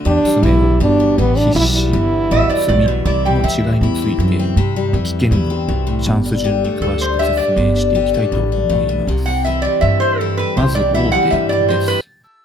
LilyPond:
<<
  \new Staff \with { instrumentName = "Resonator guitar played with a steel bar" } { \time 4/4 \key g \major \tempo 4 = 160 r1 | r2 e''8 d''8 d''8 b'8 | d''8 g''8 e''4 r2 | r1 |
r2 a'8 c''8 e''8 d''8~ | d''2 r2 | r8 fis''8 e''8 d''8 e''8 c''8 a'8 b'8 | c''8 d''8 e''8 fis''8 e''8 d''8 c''8 b'8 | }
  \new Staff \with { instrumentName = "French horn" } { \time 4/4 \key g \major d'4 e'4 d'4 b8 d'8 | e'8 e'2. r8 | r1 | r1 |
r1 | r1 | r1 | r1 | }
  \new Staff \with { instrumentName = "Steel-string acoustic guitar" } { \clef bass \time 4/4 \key g \major << { g'8 g4. g'8 b8 g8 b8 | b8 g4. b8 b4. | e'8 g4. e'8 c'4 c'8 | e'8 g4. e'8 c'4. |
r8 d'8 g'8 a4 d'8 g'8 d'8 | r8 d'8 g'8 a4 d'4. | r8 c'8 e'8 g4 c'8 e'8 c'8 | r8 c'8 e'8 g4 c'8 e'8 c'8 | } \\ { e,4 e4 b,4 e4 | e,4 e4 b,4 a,8 b,8 | c4 e2 e4 | c4 e4 g,4 b,8 a,8 |
g,4 d4 g,4 d4 | g,4 d4 g,4 a,8 b,8 | c4 e4 g,4 e4 | c4 e4 g,4 e4 | } >> }
  \new Staff \with { instrumentName = "Upright bass" } { \clef bass \time 4/4 \key g \major e,8 r8 b,,4 g,,4 a,,4 | b,,4 g,,4 a,,8 r8 b,,4 | c,4 d,4 e,4 fis,4 | g,4 f,4 e,4 c,4 |
g,,2 d,2 | g,,2 a,,4 b,,4 | c,2 g,2 | c,2 g,2 | }
>>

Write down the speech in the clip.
詰めろ、必死、詰みの違いについて危険度、チャンス順に詳しく説明していきたいと思います。まず大手です。